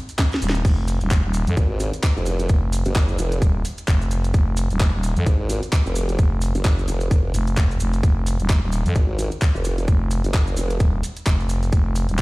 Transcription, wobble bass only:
1.57 1.91 G#1 loud
2.17 2.48 F1 loud
2.86 3.17 F#1 loud
3.19 3.40 F1 loud
5.26 5.61 G#1 loud
5.86 6.17 F1 loud
6.55 6.86 F#1 loud
6.88 7.09 F1 loud
7.11 7.33 F1 medium
8.96 9.30 G#1 loud
9.55 9.86 F1 loud
10.24 10.56 F#1 medium
10.57 10.79 F1 loud

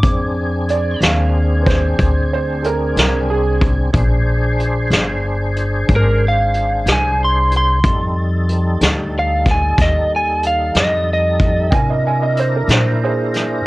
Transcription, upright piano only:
0.70 1.01 D5 medium
1.03 1.65 F5 medium
1.62 1.66 B4 soft
1.67 2.30 C5 medium
2.33 2.64 C5 medium
2.62 2.66 A4 medium
2.62 2.96 A#4 medium
2.99 3.29 A#4 medium
3.30 3.61 G#4 medium
11.70 11.74 G5 medium
11.70 11.88 G#5 medium
11.90 12.05 D#5 medium
12.07 12.21 G#5 medium
12.22 12.37 D#5 medium
12.40 12.54 C5 medium
12.56 12.70 A#4 medium
12.73 13.03 C5 medium
13.04 13.66 G#4 medium
13.04 13.66 C5 medium

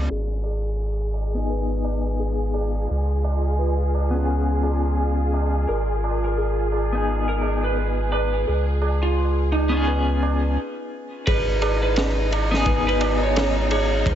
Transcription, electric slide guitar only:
5.69 6.18 A#4 medium
6.24 6.69 A#4 medium
7.29 7.60 A#4 medium
7.64 8.09 B4 medium
8.12 8.62 B4 medium
9.03 9.48 F4 medium
9.52 9.84 D#4 medium
11.27 11.76 B4 loud
11.83 12.27 B4 medium
12.88 13.18 B4 medium
13.23 13.67 C#5 medium
13.71 14.15 C#5 medium

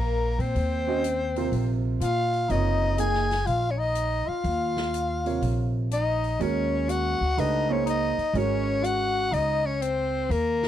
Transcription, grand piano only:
0.87 1.02 C#4 medium
0.87 1.03 F#4 medium
0.87 1.03 C5 medium
0.87 1.03 D#5 medium
1.37 1.98 C3 medium
1.37 1.98 F4 medium
1.37 1.99 A#4 medium
1.37 1.99 C5 medium
2.50 2.97 C3 medium
2.50 2.97 F4 medium
2.50 2.98 A#4 medium
2.50 2.98 C#5 medium
2.98 3.28 A#3 medium
2.98 3.28 D#4 medium
2.98 3.28 G#4 soft
2.98 3.28 A#4 medium
5.25 5.88 C3 medium
5.25 5.88 F4 soft
5.25 5.88 A#4 soft
5.25 5.88 C#5 medium
6.40 7.15 G#3 medium
6.40 7.15 C#4 medium
6.40 7.15 F#4 medium
6.40 7.15 A#4 medium
7.38 7.67 A3 medium
7.38 7.67 D4 medium
7.38 7.67 G4 medium
7.38 7.67 B4 medium
7.70 8.12 A#3 medium
7.70 8.13 D#4 medium
7.70 8.13 G#4 medium
7.70 8.13 C5 medium
8.35 9.72 G#3 medium
8.35 9.72 C#4 medium
8.35 9.72 F#4 medium
8.35 9.72 A#4 medium

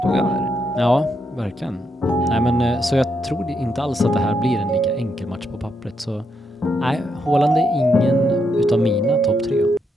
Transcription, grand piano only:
0.03 2.01 C2 soft
0.03 2.00 C3 soft
0.03 2.01 F#3 soft
0.03 2.01 D#4 soft
0.08 2.04 A#4 medium
2.02 3.99 F2 soft
2.02 4.00 C3 soft
2.02 4.00 F#3 soft
2.02 4.00 D#4 soft
2.02 4.00 A4 soft
3.99 7.92 A#2 soft
3.99 6.60 F3 soft
3.99 7.93 G#3 soft
3.99 7.93 C#4 soft
3.99 7.96 G#4 medium
6.62 7.92 F3 soft
6.62 7.95 C4 soft
6.62 7.96 A#4 soft
7.93 9.77 A#2 medium
7.93 9.77 F3 medium
7.93 9.77 G#3 soft
7.93 9.77 C#4 medium
7.93 9.77 C#5 medium

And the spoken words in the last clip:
tog över. Ja, verkligen. Nej, men eh, så jag tror inte alls att det här blir en lika enkel match på pappret. Så nej, Haaland är ingen utav mina topp tre.